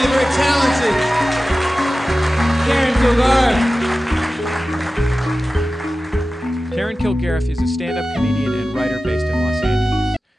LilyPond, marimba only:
\new Staff \with { instrumentName = "Marimba" } { \time 7/8 \key dis \phrygian \tempo 4 = 103 cis'8 fis'8 cis'8 fis'8 cis'8 fis'8 cis'8 | fis'8 ais8 ais'8 ais8 fis'8 ais8 fis'8 | dis'8 gis'8 dis'8 gis'8 dis'8 gis'8 dis'8 | gis'8 b8 b'8 b8 gis'8 b8 gis'8 |
b8 fis'8 cis'8 fis'8 b8 fis'8 dis'8 | }